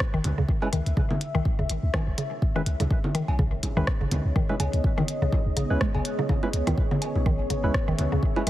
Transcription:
0.00 8.49 B3 medium
0.00 8.49 G#4 medium
0.00 8.49 C#5 medium
0.00 3.21 E5 medium
0.00 kick loud
0.00 cross-stick loud
0.14 0.20 G#1 medium
0.14 0.19 D#3 loud
0.24 0.33 C#2 medium
0.24 closed hi-hat medium
0.24 low bongo soft
0.24 low conga medium
0.38 0.45 C#2 medium
0.38 0.41 C#3 medium
0.49 kick loud
0.62 0.68 G#3 medium
0.62 0.68 C#4 medium
0.62 0.68 E4 medium
0.62 0.68 B4 medium
0.62 cowbell medium
0.73 0.81 C#2 medium
0.73 0.79 D#3 loud
0.73 closed hi-hat medium
0.86 0.93 C#2 medium
0.86 closed hi-hat soft
0.97 1.01 C#3 medium
0.97 kick loud
1.11 low bongo soft
1.11 low conga medium
1.21 closed hi-hat medium
1.35 1.41 B1 medium
1.35 1.40 D#3 loud
1.45 kick loud
1.59 1.66 C#2 loud
1.59 1.62 C#3 medium
1.70 1.78 G#1 medium
1.70 closed hi-hat medium
1.83 1.90 C#2 loud
1.94 2.00 D#3 loud
1.94 kick loud
1.94 cross-stick loud
1.94 cowbell medium
1.94 low bongo soft
2.07 2.14 B1 medium
2.18 2.22 C#3 medium
2.18 closed hi-hat medium
2.42 kick loud
2.56 2.61 D#3 loud
2.56 2.62 G#3 medium
2.56 2.62 C#4 medium
2.56 2.62 E4 medium
2.56 2.62 B4 medium
2.66 2.75 C#2 loud
2.66 closed hi-hat medium
2.80 2.87 C#2 medium
2.80 2.83 C#3 medium
2.80 closed hi-hat soft
2.80 low bongo soft
2.91 kick loud
3.04 low conga medium
3.15 3.21 D#3 loud
3.15 7.08 D#5 medium
3.15 closed hi-hat medium
3.28 3.54 B1 medium
3.28 cowbell medium
3.39 3.43 C#3 medium
3.39 kick loud
3.52 3.59 G#1 medium
3.63 kick medium
3.63 closed hi-hat medium
3.63 low bongo soft
3.77 3.83 C#2 loud
3.77 3.82 D#3 loud
3.77 3.86 G#3 medium
3.77 3.86 C#4 medium
3.77 3.86 E4 medium
3.77 3.86 B4 loud
3.87 kick loud
3.87 cross-stick loud
4.01 4.08 G#1 medium
4.01 4.04 C#3 medium
4.11 4.20 C#2 medium
4.11 closed hi-hat medium
4.11 low conga medium
4.25 4.32 C#2 medium
4.36 4.42 D#3 loud
4.36 kick loud
4.49 4.55 G#3 medium
4.49 4.55 C#4 medium
4.49 4.55 E4 medium
4.49 4.55 B4 medium
4.49 low bongo soft
4.60 4.68 C#2 loud
4.60 4.64 C#3 medium
4.60 closed hi-hat medium
4.60 cowbell medium
4.73 4.80 C#2 medium
4.73 closed hi-hat soft
4.84 kick loud
4.98 5.03 D#3 loud
4.98 low conga medium
5.08 closed hi-hat medium
5.22 5.29 B1 medium
5.22 5.25 C#3 medium
5.32 kick loud
5.32 low bongo soft
5.46 5.53 C#2 loud
5.57 5.65 G#1 medium
5.57 5.67 C#3 medium
5.57 closed hi-hat medium
5.70 5.77 C#2 loud
5.70 5.80 G#3 loud
5.70 5.80 C#4 medium
5.70 5.80 E4 medium
5.70 5.80 B4 loud
5.81 5.85 G#3 medium
5.81 kick loud
5.81 cross-stick loud
5.95 6.01 B1 medium
5.95 5.98 C#3 medium
5.95 cowbell medium
6.05 closed hi-hat medium
6.19 6.22 C#3 medium
6.19 low bongo soft
6.29 6.33 C#3 medium
6.29 kick loud
6.29 low bongo soft
6.43 6.49 G#3 medium
6.43 6.49 C#4 medium
6.43 6.49 E4 medium
6.43 6.49 B4 medium
6.43 high bongo medium
6.53 6.62 C#2 loud
6.53 closed hi-hat medium
6.67 6.74 C#2 medium
6.67 6.72 D#3 loud
6.67 closed hi-hat soft
6.67 high bongo medium
6.78 kick loud
6.91 6.94 C#3 medium
6.91 low conga medium
7.02 8.49 E5 medium
7.02 closed hi-hat medium
7.02 cowbell medium
7.15 7.41 B1 loud
7.15 low bongo soft
7.26 7.33 D#3 loud
7.26 kick loud
7.39 7.46 G#1 medium
7.50 7.54 C#3 medium
7.50 kick medium
7.50 closed hi-hat medium
7.64 7.70 C#2 loud
7.64 7.73 G#3 medium
7.64 7.73 C#4 medium
7.64 7.73 E4 medium
7.64 7.73 B4 loud
7.74 kick loud
7.74 cross-stick loud
7.88 7.95 G#1 medium
7.88 7.93 D#3 loud
7.99 8.07 C#2 medium
7.99 closed hi-hat medium
7.99 low bongo soft
7.99 low conga medium
8.12 8.19 C#2 medium
8.12 8.15 C#3 medium
8.23 kick loud
8.36 8.42 G#3 medium
8.36 8.42 C#4 medium
8.36 8.42 E4 medium
8.36 8.42 B4 medium
8.36 cowbell medium
8.36 high bongo medium

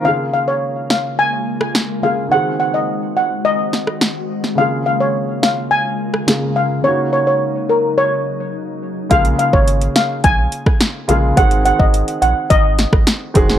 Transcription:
0.03 1.98 C#3 medium
0.03 2.29 C#3 medium
0.03 6.80 G#3 medium
0.03 1.99 A#3 medium
0.03 2.29 A#3 medium
0.03 2.29 F4 medium
0.03 2.00 F4 medium
0.03 0.15 F5 medium
0.08 2.01 G#4 medium
0.34 0.44 F5 medium
0.48 0.58 C#5 medium
0.90 1.00 F5 medium
0.90 snare loud
1.19 1.59 G#5 loud
1.61 cross-stick loud
1.75 snare loud
2.02 2.31 C#3 soft
2.02 2.31 A#3 soft
2.02 2.32 F4 soft
2.02 2.32 G#4 medium
2.02 2.13 F5 medium
2.29 4.53 D#3 medium
2.29 4.56 D#3 medium
2.29 4.54 C4 medium
2.29 4.56 C4 medium
2.29 4.56 F#4 medium
2.29 4.54 F#4 medium
2.29 2.42 F#5 medium
2.34 4.55 G#4 medium
2.60 2.70 F#5 medium
2.74 2.84 D#5 medium
3.17 3.27 F#5 medium
3.45 3.85 D#5 loud
3.73 snare medium
3.87 cross-stick medium
4.01 snare loud
4.44 snare medium
4.55 6.23 C#3 medium
4.55 6.82 C#3 medium
4.55 6.24 A#3 medium
4.55 9.07 A#3 medium
4.55 6.82 F4 medium
4.55 6.25 F4 medium
4.55 4.68 F5 medium
4.61 6.26 G#4 medium
4.86 4.96 F5 medium
5.00 5.10 C#5 medium
5.43 5.53 F5 medium
5.43 snare loud
5.71 6.11 G#5 medium
6.14 cross-stick medium
6.26 6.80 C#3 medium
6.26 6.82 A#3 medium
6.26 6.85 F4 medium
6.26 6.85 G#4 medium
6.26 snare loud
6.56 6.66 F5 medium
6.82 9.05 C#3 medium
6.82 9.09 C#3 medium
6.82 9.09 F#3 medium
6.82 9.06 A#3 medium
6.82 9.09 D#4 medium
6.82 9.07 D#4 medium
6.82 6.94 C#5 medium
6.87 9.08 F#4 medium
7.13 7.23 C#5 medium
7.27 7.37 C#5 medium
7.69 7.79 A#4 medium
7.98 8.38 C#5 loud
9.10 9.35 A#1 loud
9.10 10.16 C#3 medium
9.10 10.16 G#3 medium
9.10 10.16 A#3 medium
9.10 10.17 F4 medium
9.10 10.17 G#4 medium
9.10 9.21 F5 loud
9.10 kick loud
9.10 closed hi-hat medium
9.25 closed hi-hat medium
9.39 9.49 F5 medium
9.39 closed hi-hat medium
9.53 9.89 G#1 medium
9.53 9.63 C#5 medium
9.53 kick medium
9.68 closed hi-hat medium
9.81 closed hi-hat medium
9.96 10.06 F5 medium
9.96 snare loud
9.96 closed hi-hat medium
10.24 10.48 A#1 loud
10.24 10.64 G#5 loud
10.24 kick loud
10.24 closed hi-hat medium
10.52 closed hi-hat medium
10.66 kick loud
10.66 cross-stick loud
10.81 snare loud
10.81 closed hi-hat medium
11.08 11.33 A#1 medium
11.08 11.35 C#3 medium
11.08 11.35 G#3 medium
11.08 11.35 A#3 medium
11.08 11.36 F4 medium
11.08 11.36 G#4 medium
11.08 11.19 F5 medium
11.08 closed hi-hat medium
11.36 11.73 G#1 loud
11.36 12.42 D#3 medium
11.36 12.43 G#3 medium
11.36 12.43 C4 medium
11.36 12.43 F#4 medium
11.36 12.44 G#4 medium
11.36 11.47 F#5 loud
11.36 kick loud
11.36 closed hi-hat medium
11.51 closed hi-hat medium
11.65 11.76 F#5 medium
11.65 closed hi-hat medium
11.79 12.03 G#1 loud
11.79 11.90 D#5 medium
11.79 kick medium
11.94 closed hi-hat medium
12.08 closed hi-hat medium
12.22 12.34 A#1 medium
12.22 12.32 F#5 medium
12.22 closed hi-hat medium
12.50 12.86 G#1 loud
12.50 12.90 D#5 loud
12.50 kick loud
12.50 closed hi-hat medium
12.79 snare medium
12.79 closed hi-hat medium
12.93 13.05 G#1 medium
12.93 kick loud
12.93 cross-stick loud
13.07 snare loud
13.07 closed hi-hat medium
13.34 13.58 F1 loud
13.34 13.58 D#3 medium
13.34 13.58 G#3 medium
13.34 13.58 C4 medium
13.34 13.58 F#4 medium
13.34 13.58 G#4 loud
13.34 kick loud
13.34 closed hi-hat medium
13.49 snare medium

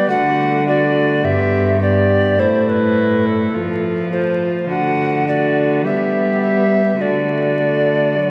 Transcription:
0.00 0.10 G3 medium
0.00 0.11 B3 medium
0.00 0.11 G4 medium
0.09 1.25 D3 medium
0.09 0.67 A3 medium
0.09 0.66 F#4 medium
0.09 0.66 F#5 loud
0.67 1.25 A3 medium
0.67 1.25 F#4 medium
0.67 1.26 D5 medium
1.24 2.41 G2 medium
1.24 1.80 B3 medium
1.24 1.80 G4 medium
1.24 1.81 E5 medium
1.80 2.40 B3 medium
1.80 2.41 G4 medium
1.80 2.41 D5 loud
2.38 3.56 A2 medium
2.38 3.53 A3 medium
2.38 3.56 E4 medium
2.38 2.70 C5 medium
2.69 3.28 B4 medium
3.26 3.84 A4 medium
3.54 4.69 F3 medium
3.54 4.10 A3 medium
3.54 4.12 F4 medium
4.11 4.48 A3 medium
4.11 4.71 F4 medium
4.11 4.65 C5 medium
4.69 5.85 D3 medium
4.69 5.22 A3 medium
4.69 5.27 F#4 medium
4.69 5.26 F#5 medium
5.27 5.86 A3 soft
5.27 5.85 F#4 medium
5.27 5.84 D5 medium
5.84 6.99 G3 medium
5.84 7.01 B3 medium
5.84 7.00 G4 soft
5.84 6.41 E5 medium
6.41 7.03 E5 medium
7.00 8.30 D3 medium
7.00 7.52 A3 soft
7.00 8.30 F#4 soft
7.00 8.30 D5 medium
7.59 8.19 A3 medium
8.18 8.30 F#3 medium

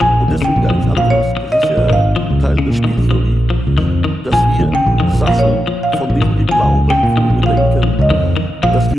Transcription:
0.00 0.25 A#1 medium
0.00 0.21 F3 medium
0.00 0.44 G#5 loud
0.28 0.41 D#2 loud
0.42 0.63 C#3 medium
0.42 0.94 G5 loud
0.56 0.68 A#1 medium
0.70 0.81 F2 medium
0.70 0.91 F3 medium
0.82 0.95 A#1 medium
0.97 1.20 A#1 medium
0.97 1.18 F3 medium
0.97 1.03 F5 medium
1.10 1.53 C#5 medium
1.37 muted clean electric guitar stroke medium
1.52 1.88 D#5 medium
1.63 1.84 D#3 medium
1.77 1.88 A#1 medium
1.90 2.13 G#1 loud
1.90 2.11 D#3 medium
1.90 2.95 F5 medium
2.16 2.37 F3 medium
2.30 2.54 C#2 medium
2.58 2.79 C#3 medium
2.70 2.99 A#2 medium
2.84 3.05 D#3 medium
2.97 3.57 A#1 loud
3.11 3.32 F3 medium
3.50 3.72 F3 medium
3.67 3.77 C#2 medium
3.78 4.02 F2 medium
3.78 3.99 D#3 medium
4.04 4.26 D#3 medium
4.32 4.56 A#1 medium
4.32 4.54 F3 medium
4.32 4.71 G#5 loud
4.60 4.72 D#2 medium
4.73 4.95 C#3 medium
4.73 5.25 G5 loud
4.86 4.99 A#1 medium
5.00 5.12 F2 medium
5.00 5.21 D#3 medium
5.13 5.26 A#1 medium
5.27 5.52 A#1 loud
5.27 5.49 F3 medium
5.27 5.33 F5 medium
5.39 5.78 C#5 medium
5.67 5.88 F3 medium
5.83 6.19 F5 medium
5.93 6.15 D#3 medium
6.10 6.20 A#1 loud
6.21 6.45 G#1 loud
6.21 6.42 D#3 medium
6.49 6.69 F3 medium
6.49 6.93 G#5 loud
6.63 6.87 C#2 medium
6.90 7.11 C#3 medium
6.90 7.40 G5 loud
7.03 7.31 A#2 medium
7.17 7.38 D#3 medium
7.30 7.89 A#1 medium
7.43 7.64 F3 medium
7.43 7.51 F5 medium
7.57 7.95 C#5 medium
7.83 8.04 F3 medium
7.99 8.09 C#2 medium
7.99 8.36 D#5 medium
8.10 8.34 F2 medium
8.10 8.31 D#3 medium
8.37 8.58 D#3 medium
8.63 8.87 A#1 loud
8.63 8.84 F3 medium
8.63 8.94 F5 loud
8.91 8.94 D#2 loud

